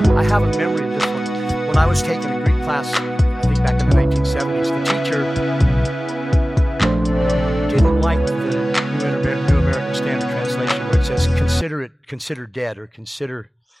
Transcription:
<<
  \new Staff \with { instrumentName = "FM electric piano" } { \time 4/4 \key cis \minor \tempo 4 = 62 <gis dis' fis' b'>1 | <cis cis' e' b'>2. <ais, a d' bis'>4 | <cis gis e' b'>1 | }
  \new Staff \with { instrumentName = "Analog synth pad" } { \time 4/4 \key cis \minor <b, b fis'>1 | <cis b e'>2. <bis, a d'>4 | <b, b cis'>1 | }
  \new Staff \with { instrumentName = "Fingered electric bass" } { \clef bass \time 4/4 \key cis \minor gis,,8 r4 r16 fis,,16 r4. b,,8 | cis,8 r4 r16 b,,16 r4 ais,,4 | cis,8 r4 r16 e,16 r4. e,,8 | }
  \new DrumStaff \with { instrumentName = "Drums" } \drummode { \time 4/4 <hh bd>16 hh16 hh16 hh16 <hc hh>16 hh16 hh16 <hh bd>16 hh16 hh16 <hh bd>8 <hc hh>16 <hh bd>16 <hh hho>32 hh32 hh32 hh32 | <hh bd>16 hh16 hh16 hh16 <hc hh>16 hh16 hh16 <hh bd>16 hh16 hh16 <hh bd>16 <hh bd>16 <hc hh>16 hh16 hh8 | <hh bd>16 hh16 hh16 hh16 <hc hh>16 hh16 hh16 <hh bd>16 hh16 hh16 hh16 hh16 <hc hh>16 <hh bd>16 hho8 | }
>>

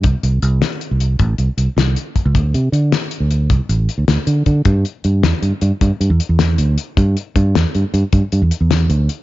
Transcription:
<<
  \new Staff \with { instrumentName = "Fingered electric bass" } { \clef bass \time 12/8 \key d \mixolydian \tempo 4. = 104 c,16 r16 c,8 c,8 r8. c,8. a,,8 c,16 r16 c,16 r16 c,8 r8. cis,16 | d,8 c8 d8 r8. d,8. c,16 r16 a,,8 r16 d,16 d,16 r16 d8 d8 | g,8 r8 g,8 e,16 r16 g,16 r16 g,16 r16 g,16 r16 g,16 e,16 r16 e,8. d,8 r8 | g,8 r8 g,8 e,16 r16 g,16 r16 g,16 r16 g,16 r16 g,16 e,16 r16 e,8. d,8 r8 | }
  \new DrumStaff \with { instrumentName = "Drums" } \drummode { \time 12/8 <hh bd>8 hh8 hh8 <hh sn>8 hh8 hh8 <hh bd>8 hh8 hh8 <hh sn>8 hh8 <hh bd>8 | <hh bd>8 hh8 hh8 <hh sn>8 hh8 hh8 <hh bd>8 hh8 hh8 <hh sn>8 hh8 <hh bd>8 | <hh bd>8 hh8 hh8 <hh sn>8 hh8 hh8 <hh bd>8 hh8 hh8 <hh sn>8 hh8 hh8 | <hh bd>8 hh8 <hh bd>8 <hh sn>8 hh8 hh8 <hh bd>8 hh8 hh8 <hh sn>8 hh8 hh8 | }
>>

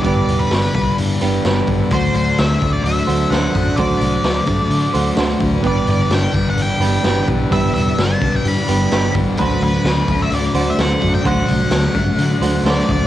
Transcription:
<<
  \new Staff \with { instrumentName = "Lead electric guitar" } { \time 4/4 \key g \major \tempo 4 = 128 d''8. b'16 b'4 r2 | c''8 c''8 e''8. d''16 e''4 fis''4 | d''2. r4 | d''8 d''8 g''8. fis''16 g''4. r8 |
e''8 e''8 a''8. g''16 b''4. r8 | b'8 b'4~ b'16 e''16 d''8. e''16 fis''8. g''16 | fis''2. d''8 d''8 | }
  \new Staff \with { instrumentName = "Overdriven electric guitar" } { \time 4/4 \key g \major <g b d' g' b'>2~ <g b d' g' b'>8 <g b d' g' b'>8 <g b d' g' b'>4 | <d fis a d' fis' c''>2~ <d fis a d' fis' c''>8 <d fis a d' fis' c''>8 <d fis a d' fis' c''>4 | <d fis a d' fis' c''>2~ <d fis a d' fis' c''>8 <d fis a d' fis' c''>8 <d fis a d' fis' c''>4 | <g b d' g' b'>2~ <g b d' g' b'>8 <g b d' g' b'>8 <g b d' g' b'>4 |
<g b d' g' b'>2~ <g b d' g' b'>8 <g b d' g' b'>8 <g b d' g' b'>4 | <d fis a d' fis' c''>2~ <d fis a d' fis' c''>8 <d fis a d' fis' c''>8 <d fis a d' fis' c''>4 | <d fis a d' fis' c''>2~ <d fis a d' fis' c''>8 <d fis a d' fis' c''>8 <d fis a d' fis' c''>4 | }
  \new Staff \with { instrumentName = "Distorted electric guitar" } { \clef bass \time 4/4 \key g \major <g, d g>4. <g, d g>4. <g, d g>4 | <d a d'>4. <d a d'>4. <d a d'>4 | <d a d'>4. <d a d'>4. <d a d'>4 | <g, d g>4. <g, d g>4. <g, d g>4 |
<g, d g>4. <g, d g>4. <g, d g>4 | <d a d'>4. <d a d'>4. <d a d'>4 | <d a d'>4. <d a d'>4. <d a d'>4 | }
  \new Staff \with { instrumentName = "Clean electric guitar" } { \clef bass \time 4/4 \key g \major <e b>8 e8 d'8 b8 e8 e8 b8 e8 | fis8 fis8 c'8 a8 fis8 fis8 a8 fis8 | fis8 fis8 c'8 a8 fis8 fis8 a8 fis8 | e8 e8 d'8 b8 e8 e8 b8 e8 |
e8 e8 d'8 b8 e8 e8 b8 e8 | fis8 fis8 c'8 a8 fis8 fis8 a8 fis8 | fis8 fis8 c'8 a8 fis8 fis8 a8 fis8 | }
  \new Staff \with { instrumentName = "Picked electric bass" } { \clef bass \time 4/4 \key g \major g,,8 e,,8 g,,8 c,8 g,8 g,,8 g,,8 g,,8 | d,8 d,8 d,8 d,8 d,8 d,8 d,8 fis,8 | d,8 c,8 d,8 g,8 d8 d,8 d,8 d,8 | g,,8 g,,8 g,,8 g,,8 g,,8 g,,8 g,,8 b,,8 |
g,,8 e,,8 g,,8 c,8 g,8 g,,8 g,,8 g,,8 | d,8 d,8 d,8 d,8 d,8 d,8 d,8 fis,8 | d,8 c,8 d,8 g,8 d8 d,8 d,8 d,8 | }
  \new DrumStaff \with { instrumentName = "Drums" } \drummode { \time 4/4 <hho bd>8 hho8 <hho sn>8 <hho bd>8 hho8 hho8 <hho sn>8 <hho bd>8 | <hho bd>8 hho8 <hho sn>8 <hho bd>8 hho8 hho8 <hho sn>8 <hho bd>8 | <hho bd>8 hho8 <hho sn>8 <hho bd>8 hho8 hho8 <hho sn>8 <hho bd>8 | <hho bd>8 hho8 <hho sn>8 <hho bd>8 hho8 hho8 <hho sn>8 <hho bd>8 |
<hho bd>8 hho8 <hho sn>8 <hho bd>8 hho8 hho8 <hho sn>8 <hho bd>8 | <hho bd>8 hho8 <hho sn>8 <hho bd>8 hho8 hho8 <hho sn>8 <hho bd>8 | <hho bd>8 hho8 <hho sn>8 <hho bd>8 hho8 hho8 <hho sn>8 <hho bd>8 | }
>>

